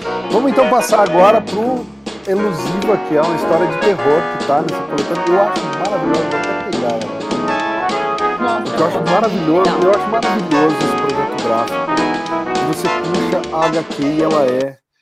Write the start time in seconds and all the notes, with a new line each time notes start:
0.01 B1 F#3 B3 D#4 A#4, kick, crash
0.22 F#3 A#3 C#4 F4
0.30 F#3 A#3 C#4 D#4, snare, closed hi-hat
0.48 F3 A#3 C#4 G#4, open hi-hat
0.59 F#1 B3 F#4 A#4 D#5, open hi-hat
0.78 F#3 A#3 D#4 B4
0.89 F#3 B3 D#4 A#4, snare, closed hi-hat
1.06 B3 F#4 A#4 D#5, kick, ride
1.17 G#1 F#3 A#3 B3 D#4
1.47 snare, closed hi-hat
1.65 F3 A#3 B3 D#4, open hi-hat
1.76 C#2, open hi-hat
2.06 snare, closed hi-hat
2.23 open hi-hat
2.36 F#2 G#3 C#4 D#4 A#4, open hi-hat
2.57 F#3 A#3 C#4 F4
2.65 snare, closed hi-hat
2.82 D#3 G#3 A#3 C#4 D#4 F#4, kick, ride
2.94 C#2
3.12 A#3 C#4 D#4 F4
3.22 G2, snare, closed hi-hat
3.40 G#3 A#3 C#4 D#4 F4, open hi-hat
3.51 A#1 A#3 D#4 G#4 C#5, open hi-hat
3.68 G#3 C#4 F4 B4
3.81 A#3 D#4 G#4 C#5, snare, closed hi-hat
3.97 B3 F4 G#4 D5, open hi-hat
4.10 A#1, open hi-hat
4.40 A#2, snare, closed hi-hat
4.57 D#2 F#3 A#3 C#4 F4, open hi-hat
4.68 D#2 D#3 F#3 A#3 C#4, ride
4.87 F#3 A#3 C#4 D#4
4.98 F2, snare, hi-hat pedal, ride
5.15 F#4 C#5 D#5 A#5, ride
5.26 D#2 F#3 A#3 C#4 F4, ride
5.45 D#3 A#3 C#4 F#4
5.56 C#2 F#3 A#3 C#4 D#4, snare, hi-hat pedal, ride
5.73 ride
5.85 D2 D3 F3 A3 C4, ride
6.02 F3 A3 C4 D4 E4
6.14 A1, snare, hi-hat pedal, ride
6.31 F3 A3 B3 D4 G4 B4 F5 A5, ride
6.43 G1, ride
6.60 kick
6.72 F1 F3 A3 B3 D4 G4, snare, hi-hat pedal, ride
6.89 ride
7.00 A1 E3 G#3 A3 C#4, ride
7.19 G#3 A3 C#4 D#4, snare
7.30 B1 E3 A3 B3 C#4 G#4, snare, hi-hat pedal, ride
7.47 C#5 E5 G#5 A5, ride
7.59 C#2 G#3 A3 C#4 E4, ride
7.79 D#3 G#3 B3 F#4
7.88 D#2 E3 A3 C#4 G#4, snare, hi-hat pedal, ride
8.18 F2 F3 B3 D#4 G#4, ride
8.37 G#3 B3 D#4 F4
8.46 G#2, hi-hat pedal
8.65 F3 G#3 A#3 D4, snare
8.76 A#2, snare
8.94 F3 G#3 A#3 D4 F4, floor tom
9.05 F2 F4 A#4 D5 G#5, snare, hi-hat pedal
9.23 kick, crash
9.34 D#2 F#3 A#3 C#4 D#4
9.51 A#3 C#4 D#4 F4
9.64 F2 D#3 F#3 A#3 C#4 F4, snare, hi-hat pedal, ride
9.81 ride
9.93 D#2 D#3 A#3 C#4 F#4, ride
10.11 F3 A#3 C#4 G#4
10.22 C#2 A#3 C#4 D#4 F4 A#4 C#5 F#5, snare, hi-hat pedal, ride
10.39 ride
10.51 B1 D#3 A3 C#4 D#4 F#4 B4 C#5 A5, ride
10.68 F#3 C#4 D#4 G#4, muted upright bass stroke, snare
10.79 A1 D#3 A3 B3 C#4 F#4, snare, hi-hat pedal, ride
10.98 ride
11.09 C#2 F#3 C#4 D#4 A4, ride
11.28 A3 D#4 F#4 B4
11.38 D#2 F#3 C#4 D#4 G#4, snare, hi-hat pedal, ride
11.56 muted upright bass stroke, snare
11.67 E2 D#3 F#3 A#3 C#4, ride
11.86 E3 G#3 B3 D#4
11.96 C#2 E3 G#3 B3 D#4 E4 F#4 B4 D#5 G#5, snare, hi-hat pedal, ride
12.14 snare, ride
12.25 B1 D#3 G#3 B3 E4, ride
12.45 E3 B3 D#4 F#4
12.55 E2, snare, hi-hat pedal, ride
12.73 A3 B3 D4 F4, ride
12.85 G2 F4 B4 E5 A5, ride
13.03 snare
13.13 F2 F3 A3 B3 D4 E4, snare, hi-hat pedal, ride
13.32 ride
13.43 D2, ride
13.61 F4 B4 E5 A5
13.72 E2, snare, hi-hat pedal
13.82 D2
13.90 B1, snare
14.01 C#2 D#5, kick, crash
14.18 G#3 A#3 D#4 C#5, ride
14.30 A#1 D#5, snare, hi-hat pedal, ride
14.48 D#5, ride
14.59 G#1